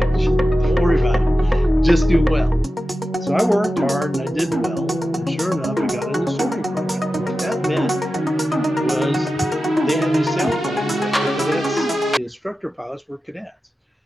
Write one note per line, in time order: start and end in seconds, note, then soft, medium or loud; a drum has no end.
0.00 2.62 D#1 medium
0.00 2.60 E3 medium
0.00 2.60 D#4 medium
0.00 2.60 F#4 medium
0.00 0.62 A#4 medium
0.00 0.14 A#4 medium
0.00 cross-stick medium
0.14 1.66 F#4 loud
0.14 0.26 F#4 medium
0.27 0.35 D#4 medium
0.39 0.48 A#4 medium
0.39 cross-stick soft
0.52 0.60 D#5 medium
0.64 0.73 D#4 medium
0.64 2.62 G#4 medium
0.77 0.85 A#4 medium
0.77 cross-stick soft
0.89 1.01 F#4 medium
1.02 1.10 A#4 medium
1.14 1.23 F#4 loud
1.14 cross-stick soft
1.27 1.39 D#4 medium
1.39 1.44 F#4 medium
1.52 1.64 A#4 medium
1.52 cross-stick soft
1.64 2.54 D#4 medium
1.64 1.76 F#4 medium
1.77 1.85 D#4 medium
1.89 1.98 A#4 medium
1.89 cross-stick soft
2.02 2.10 D#5 medium
2.14 2.23 D#4 medium
2.27 2.35 A#4 medium
2.27 cross-stick soft
2.39 2.51 F#4 medium
2.52 2.60 A#4 medium
2.64 12.17 C#3 medium
2.64 4.16 F#3 loud
2.64 2.73 C#4 medium
2.64 4.16 F#4 loud
2.64 6.60 F#4 medium
2.64 6.60 A#4 medium
2.64 closed hi-hat soft
2.64 riser medium
2.77 2.85 A#4 medium
2.77 closed hi-hat soft
2.89 3.01 F#4 medium
2.89 open hi-hat loud
3.02 3.10 A#4 medium
3.02 closed hi-hat soft
3.14 3.23 F#4 loud
3.14 closed hi-hat soft
3.27 3.39 C#4 medium
3.27 closed hi-hat soft
3.39 3.44 F#4 loud
3.39 open hi-hat loud
3.52 3.64 A#4 medium
3.52 closed hi-hat soft
3.64 3.76 F#4 medium
3.64 closed hi-hat soft
3.77 3.85 C#4 medium
3.77 closed hi-hat soft
3.77 mid tom medium
3.89 3.98 A#4 medium
3.89 open hi-hat loud
4.02 4.10 C#5 medium
4.02 closed hi-hat soft
4.14 5.54 E3 loud
4.14 4.23 C#4 medium
4.14 5.54 E4 loud
4.14 closed hi-hat soft
4.27 4.35 A#4 medium
4.27 closed hi-hat soft
4.39 4.51 F#4 medium
4.39 open hi-hat loud
4.52 4.60 A#4 medium
4.52 closed hi-hat soft
4.52 mid tom medium
4.64 4.73 F#4 loud
4.64 closed hi-hat soft
4.77 4.89 C#4 medium
4.77 closed hi-hat soft
4.89 4.94 F#4 loud
4.89 open hi-hat loud
5.02 5.14 A#4 medium
5.02 closed hi-hat soft
5.14 5.26 F#4 medium
5.14 closed hi-hat soft
5.27 5.35 C#4 medium
5.27 closed hi-hat soft
5.39 5.48 A#4 medium
5.39 open hi-hat loud
5.52 5.60 C#5 medium
5.52 closed hi-hat soft
5.64 6.54 G#3 loud
5.64 5.73 C#4 medium
5.64 6.54 G#4 medium
5.64 closed hi-hat soft
5.77 5.85 A#4 medium
5.77 closed hi-hat soft
5.77 mid tom medium
5.89 6.01 F#4 medium
5.89 open hi-hat loud
6.02 6.10 A#4 medium
6.02 closed hi-hat soft
6.14 6.23 F#4 loud
6.14 closed hi-hat soft
6.27 6.39 C#4 medium
6.27 closed hi-hat soft
6.39 6.44 F#4 loud
6.39 open hi-hat loud
6.39 mid tom medium
6.52 6.64 A#4 medium
6.52 closed hi-hat soft
6.64 8.04 F#3 loud
6.64 8.04 F#4 loud
6.64 10.60 F#4 medium
6.64 6.76 F#4 medium
6.64 8.62 A#4 medium
6.64 closed hi-hat soft
6.77 6.85 D#4 medium
6.77 closed hi-hat soft
6.89 6.98 A#4 medium
6.89 open hi-hat loud
7.02 7.10 D#5 medium
7.02 closed hi-hat soft
7.14 7.23 D#4 medium
7.14 closed hi-hat soft
7.27 7.35 A#4 medium
7.27 closed hi-hat soft
7.39 7.51 F#4 medium
7.39 open hi-hat loud
7.52 7.60 A#4 medium
7.52 closed hi-hat soft
7.64 7.73 F#4 loud
7.64 closed hi-hat soft
7.77 7.89 D#4 medium
7.77 closed hi-hat soft
7.77 mid tom medium
7.89 7.94 F#4 loud
7.89 open hi-hat loud
8.02 8.14 A#4 medium
8.02 closed hi-hat soft
8.14 9.54 D#3 loud
8.14 9.54 D#4 loud
8.14 8.26 F#4 medium
8.14 closed hi-hat soft
8.27 8.35 D#4 medium
8.27 closed hi-hat soft
8.39 8.48 A#4 medium
8.39 open hi-hat loud
8.52 8.60 D#5 medium
8.52 closed hi-hat soft
8.52 mid tom medium
8.64 8.73 D#4 medium
8.64 10.62 G#4 loud
8.64 closed hi-hat soft
8.77 8.85 A#4 medium
8.77 closed hi-hat soft
8.89 9.01 F#4 medium
8.89 open hi-hat loud
9.02 9.10 A#4 medium
9.02 closed hi-hat soft
9.14 9.23 F#4 loud
9.14 closed hi-hat soft
9.27 9.39 D#4 medium
9.27 closed hi-hat soft
9.39 9.44 F#4 loud
9.39 open hi-hat loud
9.52 9.64 A#4 medium
9.52 closed hi-hat soft
9.64 10.54 D#3 loud
9.64 10.54 D#4 loud
9.64 9.76 F#4 medium
9.64 closed hi-hat soft
9.77 9.85 D#4 medium
9.77 closed hi-hat soft
9.77 mid tom medium
9.89 9.98 A#4 medium
9.89 open hi-hat loud
10.02 10.10 D#5 medium
10.02 closed hi-hat soft
10.14 10.23 D#4 medium
10.14 closed hi-hat soft
10.27 10.35 A#4 medium
10.27 closed hi-hat soft
10.39 10.51 F#4 medium
10.39 open hi-hat loud
10.39 mid tom medium
10.52 10.60 A#4 medium
10.52 closed hi-hat soft
10.64 11.62 G#3 loud
10.64 12.17 C#4 medium
10.64 10.73 C#4 medium
10.64 12.17 E4 loud
10.64 11.62 G#4 loud
10.64 closed hi-hat soft
10.77 10.85 G#4 medium
10.77 closed hi-hat soft
10.89 11.01 E4 medium
10.89 open hi-hat loud
11.02 11.10 G#4 medium
11.02 closed hi-hat soft
11.14 11.23 C#5 medium
11.14 clap loud
11.14 closed hi-hat soft
11.27 11.39 C#4 medium
11.27 closed hi-hat soft
11.39 11.44 E4 medium
11.39 open hi-hat loud
11.52 11.62 G#4 medium
11.52 closed hi-hat soft
11.64 12.17 G#3 loud
11.64 11.73 C#4 medium
11.64 12.17 G#4 loud
11.64 closed hi-hat soft
11.77 11.85 G#4 medium
11.77 closed hi-hat soft
11.77 mid tom medium
11.89 12.01 E4 medium
11.89 open hi-hat loud
12.02 12.10 G#4 medium
12.02 closed hi-hat soft
12.14 12.17 C#5 medium
12.14 clap loud
12.14 closed hi-hat soft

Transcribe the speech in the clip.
Don't worry about it. Just do well. So I worked hard and I did well. And sure enough, I got in the soaring program. And what that meant was they had these sailplanes that the cadets, the instructor pilots were cadets.